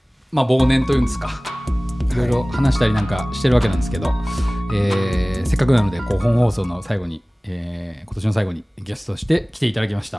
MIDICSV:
0, 0, Header, 1, 6, 480
1, 0, Start_track
1, 0, Tempo, 431655
1, 663, Time_signature, 4, 2, 24, 8
1, 11084, End_track
2, 0, Start_track
2, 0, Title_t, "Synth bell"
2, 0, Program_c, 0, 98
2, 662, Note_on_c, 0, 85, 115
2, 1114, Note_off_c, 0, 85, 0
2, 2824, Note_on_c, 0, 89, 84
2, 3051, Note_off_c, 0, 89, 0
2, 3064, Note_on_c, 0, 87, 79
2, 3514, Note_off_c, 0, 87, 0
2, 4502, Note_on_c, 0, 85, 113
2, 4954, Note_off_c, 0, 85, 0
2, 6662, Note_on_c, 0, 89, 84
2, 6890, Note_off_c, 0, 89, 0
2, 6902, Note_on_c, 0, 87, 75
2, 7353, Note_off_c, 0, 87, 0
2, 8102, Note_on_c, 0, 85, 77
2, 8331, Note_off_c, 0, 85, 0
2, 11084, End_track
3, 0, Start_track
3, 0, Title_t, "Grand piano"
3, 0, Program_c, 1, 0
3, 666, Note_on_c, 1, 82, 98
3, 858, Note_off_c, 1, 82, 0
3, 909, Note_on_c, 1, 85, 83
3, 1100, Note_off_c, 1, 85, 0
3, 1137, Note_on_c, 1, 85, 89
3, 1333, Note_off_c, 1, 85, 0
3, 1389, Note_on_c, 1, 87, 82
3, 1580, Note_off_c, 1, 87, 0
3, 1628, Note_on_c, 1, 85, 85
3, 2541, Note_off_c, 1, 85, 0
3, 2589, Note_on_c, 1, 82, 93
3, 2780, Note_off_c, 1, 82, 0
3, 2823, Note_on_c, 1, 83, 85
3, 3017, Note_off_c, 1, 83, 0
3, 3062, Note_on_c, 1, 85, 92
3, 3256, Note_off_c, 1, 85, 0
3, 3300, Note_on_c, 1, 87, 83
3, 3495, Note_off_c, 1, 87, 0
3, 3542, Note_on_c, 1, 85, 85
3, 4458, Note_off_c, 1, 85, 0
3, 4503, Note_on_c, 1, 82, 93
3, 4696, Note_off_c, 1, 82, 0
3, 4746, Note_on_c, 1, 85, 89
3, 4938, Note_off_c, 1, 85, 0
3, 4983, Note_on_c, 1, 85, 88
3, 5176, Note_off_c, 1, 85, 0
3, 5223, Note_on_c, 1, 87, 89
3, 5416, Note_off_c, 1, 87, 0
3, 5459, Note_on_c, 1, 85, 85
3, 6376, Note_off_c, 1, 85, 0
3, 6420, Note_on_c, 1, 82, 86
3, 6615, Note_off_c, 1, 82, 0
3, 6663, Note_on_c, 1, 83, 78
3, 6856, Note_off_c, 1, 83, 0
3, 6895, Note_on_c, 1, 85, 83
3, 7091, Note_off_c, 1, 85, 0
3, 7141, Note_on_c, 1, 87, 77
3, 7335, Note_off_c, 1, 87, 0
3, 7383, Note_on_c, 1, 85, 95
3, 7834, Note_off_c, 1, 85, 0
3, 7856, Note_on_c, 1, 83, 92
3, 8052, Note_off_c, 1, 83, 0
3, 8100, Note_on_c, 1, 82, 67
3, 8295, Note_off_c, 1, 82, 0
3, 11084, End_track
4, 0, Start_track
4, 0, Title_t, "Ambient pad"
4, 0, Program_c, 2, 92
4, 662, Note_on_c, 2, 58, 93
4, 663, Note_on_c, 2, 49, 81
4, 663, Note_on_c, 2, 53, 77
4, 4464, Note_off_c, 2, 53, 0
4, 4503, Note_on_c, 2, 53, 78
4, 8298, Note_off_c, 2, 49, 0
4, 8298, Note_off_c, 2, 58, 0
4, 8304, Note_off_c, 2, 53, 0
4, 11084, End_track
5, 0, Start_track
5, 0, Title_t, "808-style bass"
5, 0, Program_c, 3, 38
5, 663, Note_on_c, 3, 34, 114
5, 1015, Note_off_c, 3, 34, 0
5, 1030, Note_on_c, 3, 37, 110
5, 1271, Note_on_c, 3, 32, 100
5, 1287, Note_off_c, 3, 37, 0
5, 1498, Note_off_c, 3, 32, 0
5, 1862, Note_on_c, 3, 34, 106
5, 2215, Note_off_c, 3, 34, 0
5, 2230, Note_on_c, 3, 34, 106
5, 2799, Note_off_c, 3, 34, 0
5, 2822, Note_on_c, 3, 34, 107
5, 2945, Note_off_c, 3, 34, 0
5, 2950, Note_on_c, 3, 34, 106
5, 3670, Note_on_c, 3, 37, 100
5, 3686, Note_off_c, 3, 34, 0
5, 3782, Note_on_c, 3, 34, 100
5, 3799, Note_off_c, 3, 37, 0
5, 3903, Note_off_c, 3, 34, 0
5, 3911, Note_on_c, 3, 34, 101
5, 4141, Note_off_c, 3, 34, 0
5, 4151, Note_on_c, 3, 34, 110
5, 4390, Note_on_c, 3, 46, 99
5, 4406, Note_off_c, 3, 34, 0
5, 4497, Note_off_c, 3, 46, 0
5, 4503, Note_on_c, 3, 34, 114
5, 4855, Note_off_c, 3, 34, 0
5, 4870, Note_on_c, 3, 34, 109
5, 5350, Note_on_c, 3, 46, 95
5, 5367, Note_off_c, 3, 34, 0
5, 5685, Note_off_c, 3, 46, 0
5, 5703, Note_on_c, 3, 34, 104
5, 5942, Note_on_c, 3, 41, 100
5, 5959, Note_off_c, 3, 34, 0
5, 6063, Note_off_c, 3, 41, 0
5, 6070, Note_on_c, 3, 34, 107
5, 6549, Note_on_c, 3, 41, 98
5, 6566, Note_off_c, 3, 34, 0
5, 6657, Note_off_c, 3, 41, 0
5, 6663, Note_on_c, 3, 34, 107
5, 6785, Note_off_c, 3, 34, 0
5, 6790, Note_on_c, 3, 34, 102
5, 7712, Note_off_c, 3, 34, 0
5, 7751, Note_on_c, 3, 34, 103
5, 7859, Note_off_c, 3, 34, 0
5, 11084, End_track
6, 0, Start_track
6, 0, Title_t, "Drums"
6, 663, Note_on_c, 9, 36, 111
6, 663, Note_on_c, 9, 42, 94
6, 774, Note_off_c, 9, 36, 0
6, 774, Note_off_c, 9, 42, 0
6, 1029, Note_on_c, 9, 42, 81
6, 1030, Note_on_c, 9, 36, 98
6, 1140, Note_off_c, 9, 42, 0
6, 1141, Note_off_c, 9, 36, 0
6, 1622, Note_on_c, 9, 39, 123
6, 1622, Note_on_c, 9, 42, 86
6, 1733, Note_off_c, 9, 39, 0
6, 1733, Note_off_c, 9, 42, 0
6, 1862, Note_on_c, 9, 36, 85
6, 1862, Note_on_c, 9, 42, 69
6, 1973, Note_off_c, 9, 36, 0
6, 1973, Note_off_c, 9, 42, 0
6, 2102, Note_on_c, 9, 42, 87
6, 2214, Note_off_c, 9, 42, 0
6, 2230, Note_on_c, 9, 36, 93
6, 2341, Note_off_c, 9, 36, 0
6, 2343, Note_on_c, 9, 42, 92
6, 2454, Note_off_c, 9, 42, 0
6, 2583, Note_on_c, 9, 42, 91
6, 2694, Note_off_c, 9, 42, 0
6, 2950, Note_on_c, 9, 36, 99
6, 2950, Note_on_c, 9, 42, 78
6, 3061, Note_off_c, 9, 36, 0
6, 3061, Note_off_c, 9, 42, 0
6, 3303, Note_on_c, 9, 39, 69
6, 3414, Note_off_c, 9, 39, 0
6, 3543, Note_on_c, 9, 42, 91
6, 3654, Note_off_c, 9, 42, 0
6, 3783, Note_on_c, 9, 42, 73
6, 3894, Note_off_c, 9, 42, 0
6, 3911, Note_on_c, 9, 36, 104
6, 4022, Note_off_c, 9, 36, 0
6, 4022, Note_on_c, 9, 39, 126
6, 4023, Note_on_c, 9, 42, 83
6, 4133, Note_off_c, 9, 39, 0
6, 4134, Note_off_c, 9, 42, 0
6, 4150, Note_on_c, 9, 36, 94
6, 4150, Note_on_c, 9, 42, 83
6, 4261, Note_off_c, 9, 42, 0
6, 4262, Note_off_c, 9, 36, 0
6, 4263, Note_on_c, 9, 42, 51
6, 4374, Note_off_c, 9, 42, 0
6, 4390, Note_on_c, 9, 42, 88
6, 4501, Note_off_c, 9, 42, 0
6, 4502, Note_on_c, 9, 42, 94
6, 4503, Note_on_c, 9, 36, 120
6, 4613, Note_off_c, 9, 42, 0
6, 4614, Note_off_c, 9, 36, 0
6, 4870, Note_on_c, 9, 36, 100
6, 4870, Note_on_c, 9, 42, 78
6, 4981, Note_off_c, 9, 36, 0
6, 4981, Note_off_c, 9, 42, 0
6, 5462, Note_on_c, 9, 39, 122
6, 5462, Note_on_c, 9, 42, 91
6, 5573, Note_off_c, 9, 39, 0
6, 5573, Note_off_c, 9, 42, 0
6, 5702, Note_on_c, 9, 42, 72
6, 5703, Note_on_c, 9, 36, 86
6, 5814, Note_off_c, 9, 36, 0
6, 5814, Note_off_c, 9, 42, 0
6, 5942, Note_on_c, 9, 42, 85
6, 6054, Note_off_c, 9, 42, 0
6, 6070, Note_on_c, 9, 36, 96
6, 6181, Note_off_c, 9, 36, 0
6, 6182, Note_on_c, 9, 42, 91
6, 6294, Note_off_c, 9, 42, 0
6, 6423, Note_on_c, 9, 42, 93
6, 6534, Note_off_c, 9, 42, 0
6, 6790, Note_on_c, 9, 36, 96
6, 6790, Note_on_c, 9, 37, 70
6, 6790, Note_on_c, 9, 42, 78
6, 6901, Note_off_c, 9, 36, 0
6, 6901, Note_off_c, 9, 37, 0
6, 6901, Note_off_c, 9, 42, 0
6, 7383, Note_on_c, 9, 42, 90
6, 7494, Note_off_c, 9, 42, 0
6, 7623, Note_on_c, 9, 37, 88
6, 7623, Note_on_c, 9, 42, 71
6, 7734, Note_off_c, 9, 37, 0
6, 7734, Note_off_c, 9, 42, 0
6, 7751, Note_on_c, 9, 36, 104
6, 7862, Note_off_c, 9, 36, 0
6, 11084, End_track
0, 0, End_of_file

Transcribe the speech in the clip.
まあ、忘年というんですか。い。ろいろ話したりなんかしてるわけなんですけど、えーせっかくなのでこう本放送の最後に、えー今年の最後にゲストとして来ていただきました。